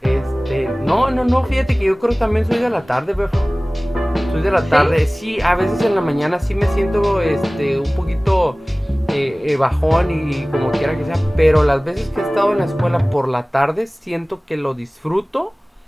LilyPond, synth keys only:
\new Staff \with { instrumentName = "Synth keys" } { \time 4/4 \key c \major \tempo 4 = 73 <c' e' g' b' d''>8. <c' e' g' b' d''>2~ <c' e' g' b' d''>8. r8 | <b e' f' gis' d''>8. <b e' f' gis' d''>16 r4. r16 <b e' f' gis' d''>8. r8 | <a e' f' g' cis''>8. <a e' f' g' cis''>2~ <a e' f' g' cis''>8. r8 | <c' e' f' a' d''>8. <c' e' f' a' d''>16 r4. r16 <c' e' f' a' d''>16 r4 | }